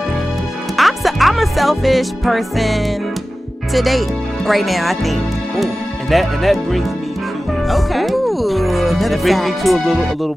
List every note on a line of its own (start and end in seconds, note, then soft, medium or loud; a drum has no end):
0.00 0.05 F#3 medium
0.00 0.06 B3 medium
0.00 0.07 D4 medium
0.00 2.50 D4 medium
0.00 0.07 E4 medium
0.00 2.56 F#4 medium
0.00 0.08 G#4 medium
0.00 2.50 B4 medium
0.00 0.40 D5 loud
0.00 2.50 G#5 medium
0.05 0.44 E1 loud
0.05 1.18 F#3 medium
0.05 0.28 F#3 medium
0.05 1.18 B3 medium
0.05 0.21 B3 medium
0.05 1.19 D4 medium
0.05 0.21 D4 medium
0.05 1.19 E4 medium
0.05 0.20 G#4 medium
0.05 1.19 G#4 medium
0.21 muted clean electric guitar stroke soft
0.36 muted clean electric guitar stroke soft
0.36 muted conga soft
0.52 0.66 F#3 soft
0.52 0.67 B3 soft
0.52 0.67 D4 medium
0.52 0.68 G#4 medium
0.67 muted clean electric guitar stroke soft
0.67 high conga medium
0.83 muted clean electric guitar stroke soft
1.00 muted fingered electric bass stroke soft
1.13 1.28 G#1 medium
1.13 1.28 F#3 medium
1.13 1.28 B3 medium
1.13 1.29 D4 medium
1.13 1.29 G#4 medium
1.13 low conga medium
1.29 1.55 E1 medium
1.29 muted clean electric guitar stroke soft
1.46 1.59 F#3 medium
1.46 1.60 B3 medium
1.46 1.60 D4 medium
1.46 1.61 G#4 medium
1.59 2.44 F#3 medium
1.59 2.45 B3 medium
1.59 2.45 D4 medium
1.59 2.46 E4 medium
1.59 1.69 G4 medium
1.59 muted clean electric guitar stroke soft
1.59 muted conga soft
1.69 2.49 G#4 medium
1.76 1.89 F#1 medium
1.76 muted clean electric guitar stroke soft
1.93 high conga medium
2.07 muted clean electric guitar stroke soft
2.23 2.45 F#3 medium
2.23 2.39 B3 medium
2.23 2.38 D4 medium
2.23 2.37 G#4 medium
2.23 high conga medium
2.38 muted clean electric guitar stroke soft
2.51 2.90 A1 loud
2.51 2.75 G#3 medium
2.51 3.65 B3 medium
2.51 3.65 C#4 medium
2.51 2.70 C#4 medium
2.51 3.65 E4 medium
2.51 2.69 E4 medium
2.51 3.64 G#4 medium
2.51 3.66 A4 medium
2.55 2.69 G#4 medium
2.70 muted clean electric guitar stroke soft
2.85 muted clean electric guitar stroke soft
2.85 muted conga soft
2.99 3.14 G#3 medium
2.99 3.15 C#4 medium
2.99 3.15 E4 medium
2.99 3.15 G#4 medium
3.15 muted clean electric guitar stroke soft
3.15 high conga medium
3.30 muted clean electric guitar stroke soft
3.48 muted fingered electric bass stroke soft
3.61 4.36 B1 medium
3.61 3.76 G#3 medium
3.61 3.76 C#4 medium
3.61 3.77 E4 medium
3.61 3.77 G#4 medium
3.76 3.99 G#3 medium
3.76 3.99 C#4 medium
3.76 7.43 E4 medium
3.76 3.99 E4 medium
3.76 3.99 G#4 medium
3.76 7.43 C#5 medium
3.76 7.43 A5 medium
3.76 muted conga soft
4.06 4.91 A3 medium
4.06 4.91 B3 medium
4.06 4.92 C#4 medium
4.06 4.92 E4 medium
4.06 4.93 A4 medium
4.06 muted clean electric guitar stroke soft
4.06 muted conga soft
4.23 4.37 G#3 soft
4.23 4.38 C#4 soft
4.23 4.38 E4 soft
4.23 4.38 G#4 medium
4.39 muted clean electric guitar stroke soft
4.39 high conga medium
4.54 4.68 G#3 medium
4.54 4.69 C#4 medium
4.54 4.69 E4 medium
4.54 4.70 B4 medium
4.70 muted clean electric guitar stroke soft
4.70 high conga medium
4.85 muted clean electric guitar stroke soft
4.98 5.37 A1 loud
4.98 6.11 G#3 medium
4.98 5.22 G#3 medium
4.98 6.11 B3 medium
4.98 6.12 C#4 medium
4.98 5.16 C#4 medium
4.98 6.12 E4 medium
4.98 5.15 E4 medium
4.98 5.15 G#4 medium
5.16 muted clean electric guitar stroke soft
5.31 muted clean electric guitar stroke soft
5.31 muted conga soft
5.47 5.61 G#3 soft
5.47 5.62 C#4 soft
5.47 5.62 E4 medium
5.47 5.62 G#4 medium
5.62 muted clean electric guitar stroke soft
5.62 high conga medium
5.78 muted clean electric guitar stroke soft
5.93 muted fingered electric bass stroke soft
6.08 6.20 C#2 medium
6.08 6.23 G#3 medium
6.08 6.24 C#4 medium
6.08 6.24 E4 medium
6.08 6.26 G#4 medium
6.08 low conga medium
6.23 6.48 A1 medium
6.23 6.46 G#3 medium
6.23 6.46 C#4 medium
6.23 6.46 E4 medium
6.23 6.47 B4 medium
6.23 muted conga soft
6.52 7.37 A3 medium
6.52 7.38 B3 medium
6.52 7.38 C#4 medium
6.52 7.38 E4 medium
6.52 7.39 A4 medium
6.52 muted clean electric guitar stroke soft
6.52 muted conga soft
6.70 6.82 B1 medium
6.70 6.89 G#3 soft
6.70 6.88 C#4 soft
6.70 6.88 E4 soft
6.70 6.88 G#4 medium
6.85 high conga medium
7.01 muted clean electric guitar stroke soft
7.16 7.38 G#3 medium
7.16 7.33 C#4 medium
7.16 7.33 E4 medium
7.16 7.32 G#4 medium
7.16 high conga medium
7.33 muted clean electric guitar stroke soft
7.46 7.83 E1 loud
7.46 8.58 F#3 medium
7.46 7.69 F#3 medium
7.46 8.58 B3 medium
7.46 7.62 B3 medium
7.46 8.59 D4 medium
7.46 7.62 D4 medium
7.46 8.59 E4 medium
7.46 8.60 G#4 medium
7.46 7.61 G#4 medium
7.46 8.06 D5 loud
7.62 muted clean electric guitar stroke soft
7.78 muted clean electric guitar stroke soft
7.78 muted conga soft
7.93 8.07 F#3 soft
7.93 8.08 B3 soft
7.93 8.09 D4 medium
7.93 8.09 G#4 medium
8.09 muted clean electric guitar stroke soft
8.09 high conga medium
8.25 muted clean electric guitar stroke soft
8.40 9.18 D5 medium
8.40 muted fingered electric bass stroke soft
8.54 9.29 F#1 medium
8.54 8.69 F#3 medium
8.54 8.69 B3 medium
8.54 8.70 D4 medium
8.54 8.71 G#4 medium
8.69 8.92 F#3 medium
8.69 8.92 B3 medium
8.69 8.93 D4 medium
8.69 10.15 G#4 medium
8.69 8.93 G#4 medium
8.69 10.15 F#5 medium
8.69 10.15 B5 medium
8.69 muted conga soft
9.00 9.84 F#3 medium
9.00 9.85 B3 medium
9.00 9.85 D4 medium
9.00 9.85 E4 medium
9.00 9.86 G#4 medium
9.00 muted clean electric guitar stroke soft
9.00 muted conga soft
9.17 9.31 F#3 soft
9.17 9.32 B3 soft
9.17 9.32 D4 soft
9.17 9.33 G#4 soft
9.17 9.34 C#5 medium
9.32 9.64 D5 medium
9.32 muted clean electric guitar stroke soft
9.32 high conga medium
9.48 9.62 F#3 medium
9.48 9.63 B3 medium
9.48 9.63 D4 medium
9.48 9.64 B4 medium
9.62 10.15 F#5 loud
9.62 muted clean electric guitar stroke soft
9.62 high conga medium
9.79 muted clean electric guitar stroke soft
9.92 10.15 E1 loud
9.92 10.15 F#3 medium
9.92 10.15 B3 medium
9.92 10.10 B3 medium
9.92 10.15 D4 medium
9.92 10.10 D4 medium
9.92 10.15 E4 medium
9.92 10.09 G#4 medium
9.92 10.15 B4 medium
10.10 muted clean electric guitar stroke soft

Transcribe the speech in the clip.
been. for sure. I'm so, I'm a selfish person to date right now. I think. Boom. And that and that brings me to Okay. Ooh. Another that brings me to a little a little